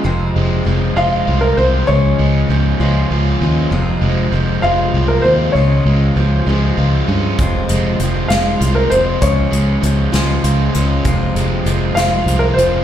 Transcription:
<<
  \new Staff \with { instrumentName = "Grand piano" } { \time 6/8 \key f \minor \tempo 4. = 65 r4. f''8. bes'16 c''8 | des''4. r4. | r4. f''8. bes'16 c''8 | des''4. r4. |
r4. f''8. bes'16 c''8 | des''4. r4. | r4. f''8. bes'16 c''8 | }
  \new Staff \with { instrumentName = "Overdriven electric guitar" } { \clef bass \time 6/8 \key f \minor f,8 aes8 f8 aes8 f'8 c'8 | des8 aes8 f8 aes8 f'8 des'8 | f,8 aes8 f8 aes8 f'8 c'8 | des8 aes8 f8 aes8 f'8 des'8 |
f,8 aes8 f8 aes8 f'8 c'8 | des8 aes8 f8 aes8 f'8 des'8 | f,8 aes8 f8 aes8 f'8 c'8 | }
  \new Staff \with { instrumentName = "Steel-string acoustic guitar" } { \clef bass \time 6/8 \key f \minor <f, c f aes c' f'>4 <f aes c' f'>8 <f, c f aes c' f'>4 <f aes c' f'>8 | <des f aes des' f'>4 <f aes des' f'>8 <des f aes des' f'>4 <aes des' f'>8 | <f, c f aes c' f'>4 <f aes c' f'>8 <f, c f aes c' f'>4 <f aes c' f'>8 | <des f aes des' f'>4 <f aes des' f'>8 <des f aes des' f'>4 <des' f'>8 |
<f, c f aes c' f'>4 <f aes c' f'>8 <f, c f aes c' f'>4 <f aes c' f'>8 | <des f aes des' f'>4 <f aes des' f'>8 <des f aes des' f'>4 <aes des' f'>8 | <f, c f aes c' f'>4 <f aes c' f'>8 <f, c f aes c' f'>4 <f aes c' f'>8 | }
  \new Staff \with { instrumentName = "Fingered electric bass" } { \clef bass \time 6/8 \key f \minor f,,8 f,,8 f,,8 f,,8 c,8 c,8 | des,8 des,8 des,8 des,8 des,8 ees,8 | f,,8 f,,8 f,,8 f,,8 c,8 ees,8 | des,8 des,8 des,8 des,8 des,8 g,8 |
f,,8 f,,8 f,,8 f,,8 c,8 f,,8 | des,8 des,8 des,8 des,8 des,8 des,8 | f,,8 f,,8 f,,8 f,,8 c,8 f,,8 | }
  \new DrumStaff \with { instrumentName = "Drums" } \drummode { \time 6/8 r4. r4. | r4. r4. | r4. r4. | r4. r4. |
<hh bd>8 hh8 hh8 <hh sn>8 hh8 hh8 | <hh bd>8 hh8 hh8 <hh sn>8 hh8 hh8 | <hh bd>8 hh8 hh8 <hh sn>8 hh8 hh8 | }
>>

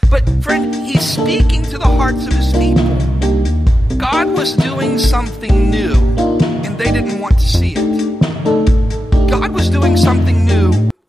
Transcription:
<<
  \new Staff \with { instrumentName = "FM electric piano" } { \time 4/4 \key c \dorian \tempo 4 = 66 r8 <bes d' ees' g'>16 r8 <bes d' ees' a'>16 r8 <bes d' ees' g'>8. <bes d' ees' f'>16 r8 <bes d' ees' g'>16 r16 | r8 <bes d' ees' g'>16 r8 <bes d' ees' a'>16 r8 <bes d' ees' g'>8. <bes d' ees' f'>16 r8 <bes d' ees' g'>16 r16 | r8 <a d' ees' g'>16 r8 <a d' ees' a'>16 r8 <a d' ees' g'>8. <a d' ees' f'>16 r8 <a d' ees' g'>16 r16 | }
  \new Staff \with { instrumentName = "Analog synth bass" } { \clef bass \time 4/4 \key c \dorian c,16 c,16 r2 c,4~ c,16 ees,16 | c,16 c,16 r2. g,,16 r16 | f,16 f,16 r2 f,4~ f,16 a,16 | }
  \new DrumStaff \with { instrumentName = "Drums" } \drummode { \time 4/4 <hh bd>16 hh16 hh16 hh16 <hh sn>16 hh16 <hh bd>16 hh16 <hh bd>16 hh16 hh16 hh16 <hh sn>16 hh16 hh16 hh16 | <hh bd>16 hh16 hh16 <hh sn>16 <hh sn>16 hh16 <hh bd>16 hh16 <hh bd>16 hh16 <hh bd>16 hh16 <hh sn>16 hh16 hh16 hh16 | <hh bd>16 hh16 hh16 hh16 <hh sn>16 hh16 <hh bd>16 hh16 <hh bd>16 hh16 hh16 hh16 <hh sn>16 hh16 hh16 hh16 | }
>>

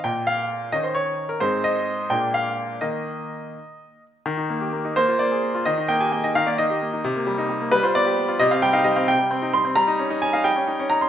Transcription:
\new Staff \with { instrumentName = "Grand piano" } { \time 6/8 \key ees \mixolydian \tempo 4. = 87 << { g''8 f''4 ees''16 c''16 des''8. bes'16 | \key ees \major c''8 ees''4 g''8 f''4 | ees''2~ ees''8 r8 | r4. c''8 d''4 |
ees''8 g''16 aes''16 g''16 ees''16 f''16 d''16 ees''4 | r4. b'16 c''16 d''4 | ees''16 f''16 g''16 f''16 ees''16 f''16 g''4 c'''8 | \key ees \mixolydian bes''4 aes''16 f''16 g''4 bes''16 c'''16 | } \\ { bes,4. <ees des' ees'>4. | <aes, aes c' ees'>4. <bes, aes bes d'>4. | <ees bes ees'>4. r4. | ees16 ees'16 bes16 g'16 bes16 ees'16 bes16 f'16 bes16 aes'16 bes16 f'16 |
ees16 ees'16 bes16 g'16 bes16 ees'16 ees16 bes16 ees'16 g'16 bes16 ees'16 | c16 bes16 g16 ees'16 g16 bes16 g16 f'16 b16 g'16 b16 f'16 | c16 c'16 g16 ees'16 g16 c'16 c16 g16 c'16 ees'16 g16 c'16 | g16 ees'16 des'16 ees'16 des'16 ees'16 g16 des'16 ees'16 des'16 ees'16 des'16 | } >> }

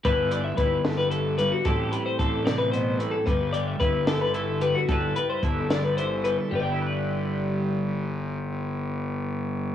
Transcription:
<<
  \new Staff \with { instrumentName = "Clean electric guitar" } { \time 6/8 \key g \major \tempo 4. = 74 b'8 d''16 e''16 b'8 a'16 b'16 a'8 b'16 fis'16 | a'8 b'16 c''16 a'8 d''16 b'16 c''8 b'16 a'16 | b'8 d''16 e''16 b'8 a'16 b'16 a'8 b'16 fis'16 | a'8 b'16 c''16 a'8 d''16 b'16 c''8 b'16 a'16 |
<g' b' d'' g''>2.~ | <g' b' d'' g''>2. | }
  \new Staff \with { instrumentName = "Clean electric guitar" } { \clef bass \time 6/8 \key g \major << { <g e' b'>4 e'2 | <g c' e' g'>4 c'2 | r4 e'4 e'4 | <g e' b'>4 e'4 e'4 |
<g e' b'>2.~ | <g e' b'>2. | } \\ { g,8 g2 g,8 | a,8 g4 c8 b,8 a,8 | g,8 g4 d4 g8 | g,8 g4 d4 g8 |
g,2.~ | g,2. | } >> }
  \new Staff \with { instrumentName = "Fingered electric bass" } { \clef bass \time 6/8 \key g \major g,,4 g,,2 | a,,8 r8 a,,2 | g,,4 g,,2 | g,,8 r8 g,,2 |
g,,2.~ | g,,2. | }
  \new DrumStaff \with { instrumentName = "Drums" } \drummode { \time 6/8 <hh bd>8 hh8 <hh bd>8 <hh sn>8 hh8 hh8 | <hh bd>8 hh8 <hh bd>8 <hh sn>8 hh8 hh8 | <hh bd>8 hh8 <hh bd>8 <hh sn>8 hh8 hh8 | <hh bd>8 hh8 <hh bd>8 <hh sn>8 hh8 hh8 |
r4. r4. | r4. r4. | }
>>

